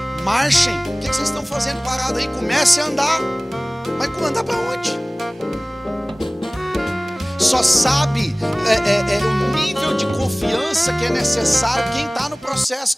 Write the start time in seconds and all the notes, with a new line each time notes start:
Already playing: C2 C4
0.18 hi-hat pedal, ride
0.29 D2
0.39 C#2, ride
0.52 G1 F4, ride
0.85 G#3 D4 G4 C5 D#5, hi-hat pedal, ride
1.06 C4, kick, ride
1.18 G#3 D4 G4 C5 D#5, hi-hat pedal
1.40 B1
1.52 C2 A#3, ride
1.73 snare, ride
1.85 C4, hi-hat pedal, ride
2.08 A#3 D#4 G#4 D5 F5
2.19 ride
2.40 F3 A#3 D#4 G#4 C5
2.51 A#1 F4, ride
2.86 F3 A#3 D#4 G#4 C5, hi-hat pedal, ride
3.06 C4, ride
3.18 C3 G3 F4 A#4 C#5, hi-hat pedal
3.39 ride
3.51 F1 A#3, ride
3.85 F3 A#3 C4 D#4 G#4 C5, hi-hat pedal, ride
4.06 kick, ride
4.18 C3 G3 F4 A#4 C#5, ride
4.52 A#1 F4, ride
4.84 F3 A#3 D#4 G#4 C5, hi-hat pedal, ride
5.19 A#3, hi-hat pedal, ride
5.39 D#3 G#3 C4 C#4 G4 A#4, ride
5.52 A#1, ride
5.85 G#3 C#4 G4 C5 D#5, mid tom
6.09 mid tom
6.19 E2 F3 A#3 D#4 G#4 C5, snare, hi-hat pedal
6.42 A#3, snare
6.53 D#2 F#4, kick, crash
6.74 F3 A#3 D#4 G#4 C#5, muted upright bass stroke, kick, ride
6.78 F4
6.86 F#2, hi-hat pedal
7.08 ride
7.17 F2 C4, hi-hat pedal, ride
7.23 C#4
7.40 F#3 C4 F4 A#4 D#5, ride
7.53 D#2 C4, ride
7.74 F3 A#3 D#4 G#4 C#5, kick
7.85 C#2, hi-hat pedal, ride
8.19 G#1, ride
8.41 F3 A#3 D#4 G#4 D#5
8.52 A#1 F#4, ride
8.74 F4, kick, ride
8.86 C2, hi-hat pedal
9.07 snare
9.19 C#2 F#4, hi-hat pedal, ride
9.40 G#3 C#4 F#4 C5 F5, ride
9.53 D#2 D#4, ride
9.75 C#4, snare
9.86 G#2 D#3 G#3 C#4 F#4 C5, snare, hi-hat pedal
9.98 snare
10.09 floor tom
10.20 F#2, snare
10.41 F3 A#3 D#4 G#4 D#5, kick, crash
10.53 F2 G4
10.75 F4
10.86 D#2, hi-hat pedal, ride
11.08 G3 C4 F4 A#4 D5
11.19 D2 D4, hi-hat pedal, ride
11.40 F3 A#3 D#4 G#4 C5, ride
11.52 C2 C4, ride
11.75 A#3, snare
11.86 G#1, hi-hat pedal, ride
12.07 muted upright bass stroke
12.19 A#1, hi-hat pedal, ride
12.41 C4, muted upright bass stroke
12.53 C2, ride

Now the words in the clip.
marchem. O que vocês estão fazendo parado aí? Comece a andar. Mas andar para onde? Só sabe é, é, é, o nível de confiança que é necessário quem está no processo,